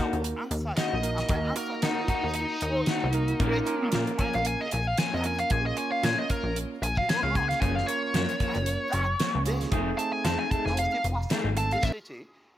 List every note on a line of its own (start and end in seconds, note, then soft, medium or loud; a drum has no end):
0.00 0.44 A#3 medium
0.00 0.16 A#3 soft
0.00 0.15 D#4 medium
0.00 0.44 D#4 medium
0.00 0.15 F#4 medium
0.00 0.45 F#4 medium
0.00 0.45 A#4 medium
0.13 0.34 D#2 medium
0.13 closed hi-hat soft
0.24 closed hi-hat medium
0.51 0.72 D#2 medium
0.51 closed hi-hat medium
0.77 0.94 D#3 medium
0.77 0.94 A#3 medium
0.77 0.94 D#4 medium
0.77 0.95 F#4 medium
0.77 1.54 D#5 medium
0.77 snare loud
0.77 closed hi-hat medium
0.93 1.24 A#1 medium
1.02 1.27 A#3 medium
1.02 1.28 D#4 medium
1.02 1.28 F#4 medium
1.02 1.28 A#4 medium
1.02 closed hi-hat medium
1.18 snare soft
1.18 closed hi-hat soft
1.29 1.51 D#2 loud
1.29 1.53 A#3 medium
1.29 1.54 D#4 medium
1.29 1.54 F#4 medium
1.29 1.55 A#4 medium
1.29 kick loud
1.29 closed hi-hat medium
1.55 2.55 A#3 medium
1.55 2.55 D#4 medium
1.55 2.55 F#4 medium
1.55 2.55 A#4 medium
1.55 1.82 A#4 loud
1.55 closed hi-hat medium
1.82 1.99 D#3 medium
1.82 1.94 D#3 loud
1.82 1.99 A#3 medium
1.82 2.08 D#4 medium
1.82 1.99 D#4 medium
1.82 2.00 F#4 medium
1.82 snare loud
1.82 closed hi-hat medium
2.08 2.16 D#2 soft
2.08 2.27 A#3 soft
2.08 2.34 D#4 medium
2.08 2.26 D#4 soft
2.08 2.25 F#4 medium
2.08 kick medium
2.08 closed hi-hat medium
2.24 2.45 D#2 medium
2.34 3.89 D#4 loud
2.34 closed hi-hat medium
2.61 2.83 D#2 medium
2.61 closed hi-hat medium
2.86 3.05 D#3 medium
2.86 3.05 A#3 medium
2.86 3.05 D#4 medium
2.86 3.05 F#4 medium
2.86 snare loud
2.86 closed hi-hat medium
3.04 3.34 C2 medium
3.13 3.38 A#3 medium
3.13 3.38 D#4 medium
3.13 3.39 F#4 medium
3.13 3.39 A#4 medium
3.13 closed hi-hat medium
3.28 closed hi-hat soft
3.40 3.62 A#1 loud
3.40 3.57 A#2 medium
3.40 3.57 F3 medium
3.40 3.65 A#3 medium
3.40 3.57 A#3 loud
3.40 3.65 C#4 medium
3.40 3.58 C#4 loud
3.40 3.65 F4 medium
3.40 3.66 A#4 medium
3.40 kick loud
3.40 closed hi-hat medium
3.66 4.66 A#3 medium
3.66 4.66 C#4 medium
3.66 4.66 F4 medium
3.66 4.66 A#4 medium
3.66 closed hi-hat medium
3.92 4.10 A#2 medium
3.92 4.06 A#2 loud
3.92 4.10 F3 medium
3.92 4.10 A#3 medium
3.92 4.11 C#4 loud
3.92 snare loud
3.92 closed hi-hat medium
4.07 closed hi-hat soft
4.19 4.27 A#1 soft
4.19 4.37 F3 soft
4.19 4.37 A#3 soft
4.19 4.36 C#4 medium
4.19 4.34 G#5 loud
4.19 kick medium
4.19 closed hi-hat medium
4.33 4.56 A#1 medium
4.33 4.46 F5 loud
4.33 closed hi-hat soft
4.45 4.60 G#5 loud
4.45 closed hi-hat medium
4.61 4.72 D#5 medium
4.71 4.94 A#1 medium
4.71 4.87 G#5 loud
4.71 closed hi-hat medium
4.87 4.98 F5 loud
4.98 5.15 A#2 medium
4.98 5.15 F3 medium
4.98 5.16 A#3 medium
4.98 5.16 C#4 medium
4.98 5.13 G#5 medium
4.98 snare loud
4.98 closed hi-hat medium
5.14 5.44 F2 medium
5.14 5.25 D#5 medium
5.24 5.49 A#3 medium
5.24 5.49 C#4 medium
5.24 5.50 F4 medium
5.24 5.50 A#4 medium
5.24 5.39 G#5 loud
5.24 closed hi-hat medium
5.39 5.51 F5 medium
5.39 closed hi-hat soft
5.50 5.72 A#1 loud
5.50 5.75 A#3 medium
5.50 5.75 C#4 medium
5.50 5.76 F4 medium
5.50 5.76 G#4 medium
5.50 5.65 G#5 loud
5.50 kick loud
5.50 closed hi-hat medium
5.66 5.77 D#5 medium
5.76 6.76 A#3 medium
5.76 6.77 C#4 medium
5.76 6.77 F4 medium
5.76 6.77 C#5 medium
5.76 5.91 G#5 medium
5.76 closed hi-hat medium
5.92 6.04 F5 loud
6.03 6.15 A#2 loud
6.03 6.21 A#2 medium
6.03 6.21 F3 medium
6.03 6.21 A#3 medium
6.03 6.21 C#4 medium
6.03 6.18 G#5 loud
6.03 snare loud
6.03 closed hi-hat medium
6.18 6.30 D#5 loud
6.30 6.38 A#1 soft
6.30 6.56 A#4 loud
6.30 kick medium
6.30 closed hi-hat medium
6.44 6.65 A#1 medium
6.56 closed hi-hat medium
6.82 7.04 A#1 medium
6.82 6.97 G#5 loud
6.82 closed hi-hat medium
6.97 7.09 F5 loud
6.97 kick medium
7.09 7.26 A#2 medium
7.09 7.26 F3 medium
7.09 7.26 A#3 medium
7.09 7.26 C#4 medium
7.09 7.23 G#5 medium
7.09 snare loud
7.09 closed hi-hat medium
7.23 7.54 C#2 medium
7.23 7.36 F5 loud
7.35 7.60 A#3 medium
7.35 7.60 C#4 medium
7.35 7.60 F4 medium
7.35 7.61 G#4 medium
7.35 7.48 G#5 loud
7.35 kick medium
7.35 closed hi-hat medium
7.49 7.61 F5 loud
7.49 snare soft
7.49 closed hi-hat soft
7.61 7.83 F#1 loud
7.61 7.79 F#2 medium
7.61 7.79 F3 medium
7.61 7.86 A#3 medium
7.61 7.79 A#3 medium
7.61 7.86 C#4 medium
7.61 7.79 C#4 medium
7.61 7.87 F4 medium
7.61 7.87 G#4 medium
7.61 7.75 G#5 loud
7.61 kick loud
7.61 closed hi-hat medium
7.75 7.87 F5 medium
7.75 snare soft
7.87 8.87 A#3 medium
7.87 8.87 C#4 medium
7.87 8.88 F4 medium
7.87 8.88 A#4 medium
7.87 9.42 C#5 loud
7.87 closed hi-hat medium
8.14 8.26 F#2 loud
8.14 8.31 F#2 medium
8.14 8.32 F3 medium
8.14 8.32 A#3 medium
8.14 8.32 C#4 medium
8.14 snare loud
8.14 closed hi-hat medium
8.29 closed hi-hat soft
8.40 8.48 F#1 soft
8.40 8.59 F3 soft
8.40 8.58 A#3 soft
8.40 8.58 C#4 medium
8.40 kick medium
8.40 closed hi-hat medium
8.55 8.77 F#1 medium
8.55 closed hi-hat soft
8.66 closed hi-hat medium
8.93 9.15 F#1 medium
8.93 closed hi-hat medium
9.20 9.37 F#2 medium
9.20 9.37 F3 medium
9.20 9.37 A#3 medium
9.20 9.37 C#4 medium
9.20 snare loud
9.20 closed hi-hat medium
9.35 9.66 C#2 medium
9.45 9.70 A#3 medium
9.45 9.71 C#4 medium
9.45 9.71 F4 medium
9.45 9.71 G#4 medium
9.45 closed hi-hat medium
9.61 snare soft
9.61 closed hi-hat soft
9.71 9.94 F1 loud
9.71 9.89 F3 medium
9.71 9.97 A3 medium
9.71 9.90 A3 medium
9.71 9.97 C4 medium
9.71 9.97 D#4 medium
9.71 9.90 D#4 medium
9.71 9.97 G#4 loud
9.71 9.90 G#4 medium
9.71 kick loud
9.71 closed hi-hat medium
9.98 10.98 A3 medium
9.98 10.99 C4 medium
9.98 10.99 D#4 medium
9.98 10.99 G#4 medium
9.98 10.12 A5 loud
9.98 closed hi-hat medium
10.13 10.25 G#5 loud
10.25 10.37 F2 loud
10.25 10.42 F3 medium
10.25 10.43 A3 medium
10.25 10.43 D#4 medium
10.25 10.43 G#4 medium
10.25 10.39 A5 loud
10.25 snare loud
10.25 closed hi-hat loud
10.39 10.51 G#5 loud
10.51 10.59 F1 soft
10.51 10.69 A3 soft
10.51 10.69 D#4 soft
10.51 10.69 G#4 medium
10.51 10.65 A5 loud
10.51 kick medium
10.51 closed hi-hat medium
10.66 10.88 F1 medium
10.66 10.77 G#5 loud
10.66 snare soft
10.77 11.04 F5 loud
10.77 closed hi-hat medium
11.04 11.26 F1 medium
11.04 closed hi-hat medium
11.30 11.47 F3 medium
11.30 11.48 A3 medium
11.30 11.48 D#4 medium
11.30 11.48 G#4 loud
11.30 snare loud
11.30 closed hi-hat medium
11.44 11.76 G#1 medium
11.55 11.81 A3 medium
11.55 11.81 C4 medium
11.55 11.82 D#4 medium
11.55 11.82 A4 medium
11.55 11.72 A5 loud
11.55 closed hi-hat medium
11.71 11.84 F5 loud
11.71 closed hi-hat soft
11.82 11.93 A#1 loud
11.82 11.93 A#2 medium
11.82 11.93 F3 medium
11.82 11.93 A#3 medium
11.82 11.93 C#4 medium
11.82 11.93 F4 medium
11.82 11.93 A#4 medium
11.82 11.93 E5 loud
11.82 kick loud
11.82 closed hi-hat medium